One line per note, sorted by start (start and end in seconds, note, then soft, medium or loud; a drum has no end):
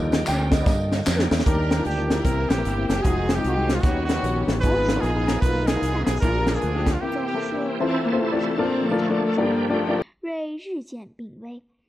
0.00 0.22 D#2 loud
0.00 1.43 D3 medium
0.00 1.42 F3 medium
0.00 1.42 G3 medium
0.00 1.43 A#3 medium
0.00 1.44 G4 medium
0.00 0.30 D#5 medium
0.12 snare loud
0.12 closed hi-hat medium
0.12 tambourine soft
0.26 0.62 D2 medium
0.26 0.53 G5 medium
0.26 clap medium
0.26 closed hi-hat medium
0.26 tambourine medium
0.52 0.62 D#5 medium
0.52 kick medium
0.52 snare loud
0.52 closed hi-hat medium
0.52 tambourine medium
0.62 0.67 D5 medium
0.66 1.00 G2 loud
0.66 1.04 D#5 medium
0.66 kick loud
0.66 snare medium
0.66 tambourine medium
0.92 snare medium
0.92 tambourine soft
1.06 1.28 F2 medium
1.06 snare medium
1.06 clap loud
1.06 tambourine loud
1.19 snare medium
1.31 1.44 E2 loud
1.31 snare medium
1.31 tambourine soft
1.39 snare medium
1.46 1.80 D#2 loud
1.46 2.07 D#3 medium
1.46 2.24 G3 medium
1.46 2.24 A#3 medium
1.46 1.72 A#3 medium
1.46 2.24 D4 medium
1.46 2.21 D4 medium
1.46 1.72 D4 medium
1.46 1.72 D#4 medium
1.46 2.24 G4 medium
1.46 1.72 G4 medium
1.46 1.85 G4 medium
1.46 1.83 A#4 medium
1.46 kick medium
1.46 closed hi-hat medium
1.71 snare medium
1.71 closed hi-hat medium
1.79 1.91 A#3 medium
1.79 1.91 D4 medium
1.79 1.91 D#4 medium
1.79 1.91 F4 medium
1.85 2.19 D2 medium
1.85 2.23 G4 medium
1.85 2.09 G4 medium
1.85 closed hi-hat medium
1.97 2.19 A#3 medium
1.97 2.19 D4 medium
1.97 2.19 D#4 medium
1.97 2.19 F4 medium
2.10 2.49 E4 medium
2.10 2.48 G4 medium
2.10 2.47 A#4 medium
2.10 snare medium
2.10 closed hi-hat medium
2.24 2.46 C2 medium
2.24 2.85 C3 soft
2.24 3.04 E3 soft
2.24 2.51 A#3 medium
2.24 3.04 A#3 soft
2.24 2.51 C4 medium
2.24 3.02 C4 soft
2.24 2.51 E4 medium
2.24 2.51 G4 medium
2.24 3.04 G4 medium
2.24 2.51 A#4 medium
2.24 kick loud
2.24 closed hi-hat medium
2.49 2.63 A#1 medium
2.49 3.01 A#3 medium
2.49 3.01 E4 medium
2.49 2.88 G4 medium
2.49 2.87 G4 medium
2.49 snare loud
2.49 closed hi-hat medium
2.57 2.70 A#3 medium
2.57 2.70 C4 medium
2.57 2.70 E4 medium
2.57 2.70 A#4 medium
2.65 2.86 G1 medium
2.65 closed hi-hat medium
2.78 2.98 A#3 medium
2.78 2.98 C4 medium
2.78 2.99 E4 soft
2.78 2.98 G4 medium
2.88 3.02 F#1 medium
2.88 3.04 G4 medium
2.88 snare medium
2.88 closed hi-hat medium
3.02 3.38 F1 medium
3.02 3.82 D#3 medium
3.02 3.82 G#3 medium
3.02 3.30 G#3 medium
3.02 3.82 C4 soft
3.02 3.30 C4 medium
3.02 3.37 C4 medium
3.02 3.30 D#4 medium
3.02 3.37 D#4 medium
3.02 3.82 F4 medium
3.02 3.30 F4 medium
3.02 3.36 G#4 medium
3.02 kick medium
3.02 closed hi-hat medium
3.29 snare medium
3.29 closed hi-hat soft
3.35 3.49 G#3 medium
3.35 3.50 C4 medium
3.35 3.81 C4 medium
3.35 3.49 D#4 medium
3.35 3.81 D#4 medium
3.35 3.50 F4 medium
3.35 3.76 G4 medium
3.44 3.78 C2 medium
3.44 closed hi-hat medium
3.56 3.77 G#3 medium
3.56 3.78 C4 soft
3.56 3.77 D#4 medium
3.56 3.78 G4 medium
3.69 snare medium
3.69 closed hi-hat medium
3.75 3.83 F4 medium
3.75 3.84 F4 medium
3.81 4.18 D#2 medium
3.81 4.62 D#3 medium
3.81 4.45 D#3 medium
3.81 4.10 B3 medium
3.81 4.60 B3 medium
3.81 4.10 B3 medium
3.81 4.61 C#4 soft
3.81 4.10 C#4 medium
3.81 4.10 D#4 medium
3.81 4.05 F#4 medium
3.81 4.08 F#4 medium
3.81 3.90 F#4 soft
3.81 4.10 G4 medium
3.81 kick loud
3.81 closed hi-hat medium
3.85 4.64 G3 medium
3.85 4.09 C#4 medium
4.06 4.44 F#4 medium
4.06 4.46 F#4 medium
4.06 snare medium
4.06 closed hi-hat medium
4.10 4.61 B3 medium
4.10 4.60 C#4 medium
4.15 4.28 B3 medium
4.15 4.29 C#4 medium
4.15 4.29 D#4 medium
4.15 4.29 G4 medium
4.23 4.44 A#1 medium
4.23 closed hi-hat medium
4.36 4.57 B3 medium
4.36 4.57 C#4 medium
4.36 4.57 D#4 soft
4.36 4.57 G4 medium
4.48 4.61 A1 medium
4.48 snare medium
4.48 closed hi-hat medium
4.61 4.97 G#1 medium
4.61 5.24 G#2 medium
4.61 6.18 F3 medium
4.61 6.18 B3 medium
4.61 4.89 B3 medium
4.61 6.18 D#4 medium
4.61 4.89 D#4 medium
4.61 5.40 D#4 medium
4.61 4.90 F4 medium
4.61 6.18 G#4 medium
4.61 4.89 G#4 medium
4.61 5.02 B4 loud
4.61 5.00 B4 loud
4.61 kick medium
4.61 closed hi-hat medium
4.65 5.40 F4 medium
4.89 snare medium
4.89 closed hi-hat medium
4.95 5.08 B3 medium
4.95 5.08 D#4 medium
4.95 5.08 F4 medium
4.95 5.09 A#4 medium
5.01 5.37 A#1 medium
5.01 5.41 G#4 medium
5.01 5.27 G#4 medium
5.01 closed hi-hat medium
5.15 5.36 B3 medium
5.15 5.36 D#4 medium
5.15 5.37 F4 medium
5.15 5.37 G#4 medium
5.28 5.43 A#4 medium
5.28 snare medium
5.28 closed hi-hat medium
5.41 5.76 B1 medium
5.41 5.69 B3 medium
5.41 5.69 D#4 medium
5.41 6.19 D#4 medium
5.41 5.69 F4 medium
5.41 5.68 F4 medium
5.41 5.69 B4 medium
5.41 5.68 B4 medium
5.41 kick medium
5.41 closed hi-hat medium
5.45 5.70 A#4 medium
5.67 6.20 B3 medium
5.67 6.19 F4 medium
5.67 6.05 G#4 medium
5.67 6.07 G#4 medium
5.67 snare medium
5.67 closed hi-hat medium
5.75 5.88 B3 medium
5.75 5.88 D#4 medium
5.75 5.88 F4 medium
5.75 5.88 A#4 medium
5.82 6.03 C2 medium
5.82 closed hi-hat medium
5.95 6.16 B3 medium
5.95 6.16 D#4 soft
5.95 6.16 F4 soft
5.95 6.16 G#4 medium
6.05 6.20 B1 medium
6.05 6.20 G#4 medium
6.05 6.22 G#4 medium
6.05 snare medium
6.05 closed hi-hat medium
6.20 6.56 A#1 medium
6.20 6.83 A#2 medium
6.20 7.00 F3 medium
6.20 6.48 A#3 medium
6.20 7.01 A#3 medium
6.20 6.48 D4 medium
6.20 6.98 D4 medium
6.20 7.01 D4 medium
6.20 6.93 F4 medium
6.20 6.49 F4 medium
6.20 6.28 G4 soft
6.20 6.49 G#4 medium
6.20 6.56 A#4 medium
6.20 6.52 A#4 medium
6.20 kick medium
6.20 closed hi-hat medium
6.28 7.03 G#4 medium
6.47 snare medium
6.47 closed hi-hat soft
6.55 6.67 A#3 medium
6.55 6.67 D4 medium
6.55 6.68 F4 medium
6.55 6.74 G#4 medium
6.55 6.95 G#4 medium
6.55 6.68 A#4 medium
6.62 6.96 D2 medium
6.62 closed hi-hat medium
6.74 6.95 A#3 medium
6.74 6.95 D4 medium
6.74 6.95 F4 medium
6.74 6.94 G4 medium
6.74 6.96 G#4 medium
6.86 kick medium
6.86 snare medium
6.86 closed hi-hat medium
6.93 7.03 F4 medium
6.93 7.02 F4 medium
7.01 7.62 C3 medium
7.01 7.08 D#3 soft
7.01 7.27 A#3 medium
7.01 7.79 A#3 soft
7.01 7.24 A#3 medium
7.01 7.79 C4 soft
7.01 7.27 C4 medium
7.01 7.25 E4 medium
7.01 7.28 E4 medium
7.01 7.24 G4 medium
7.01 7.26 G4 medium
7.01 7.80 G4 medium
7.01 7.28 G4 medium
7.06 7.80 E3 medium
7.25 7.76 A#3 soft
7.25 7.77 E4 medium
7.25 7.62 G4 medium
7.25 7.63 G4 medium
7.34 7.46 A#3 medium
7.34 7.46 C4 medium
7.34 7.47 E4 medium
7.34 7.47 A4 medium
7.52 7.74 A#3 medium
7.52 7.74 C4 soft
7.52 7.74 E4 medium
7.52 7.74 G4 medium
7.80 8.19 E3 medium
7.80 8.58 E3 medium
7.80 8.19 A3 medium
7.80 8.58 A3 medium
7.80 8.06 C4 medium
7.80 8.04 C4 loud
7.80 8.59 C4 medium
7.80 8.06 E4 medium
7.80 8.58 E4 medium
7.80 8.06 F4 medium
7.80 8.58 A4 medium
7.80 8.06 A4 medium
7.80 8.06 C5 medium
8.06 8.20 A#3 medium
8.12 8.25 C4 medium
8.12 8.25 E4 medium
8.12 8.25 F4 medium
8.12 8.25 A4 medium
8.12 8.25 C5 medium
8.20 8.57 C3 medium
8.20 8.57 E3 medium
8.20 8.60 A3 medium
8.32 8.53 C4 medium
8.32 8.53 E4 medium
8.32 8.53 F4 medium
8.32 8.53 A4 medium
8.32 8.53 D5 medium
8.58 9.19 A#2 medium
8.58 9.36 F3 medium
8.58 8.84 F3 medium
8.58 9.37 A3 medium
8.58 8.84 A3 medium
8.58 8.85 C4 medium
8.58 8.84 D4 medium
8.58 9.36 D4 medium
8.58 8.85 F4 medium
8.58 8.84 A4 medium
8.58 9.37 A4 medium
8.58 8.85 A#4 medium
8.58 8.85 D5 medium
8.85 9.35 D3 medium
8.85 9.35 F3 medium
8.85 9.23 A3 loud
8.91 9.04 D4 medium
8.91 9.04 F4 medium
8.91 9.04 A4 medium
8.91 9.04 A#4 medium
8.91 9.04 D5 medium
9.09 9.31 D4 medium
9.09 9.31 F4 medium
9.09 9.31 A4 medium
9.09 9.31 A#4 medium
9.09 9.32 D5 medium
9.24 9.38 A3 medium
9.37 9.98 G2 medium
9.37 9.71 D3 medium
9.37 10.02 F3 medium
9.37 9.70 F3 medium
9.37 10.02 G3 medium
9.37 9.71 A#3 loud
9.37 9.63 D4 medium
9.37 10.02 D4 medium
9.37 9.63 F4 medium
9.37 9.64 G4 medium
9.37 10.02 G4 medium
9.37 9.64 A#4 medium
9.37 9.64 D5 medium
9.70 10.02 D3 medium
9.70 10.02 F3 medium
9.70 10.02 A3 loud
9.70 9.83 D4 medium
9.70 9.83 F4 medium
9.70 9.83 G4 medium
9.70 9.83 A#4 medium
9.70 9.83 D5 medium
9.89 10.02 D4 medium
9.89 10.02 F4 medium
9.89 10.02 G4 medium
9.89 10.02 A#4 medium
9.89 10.02 D5 medium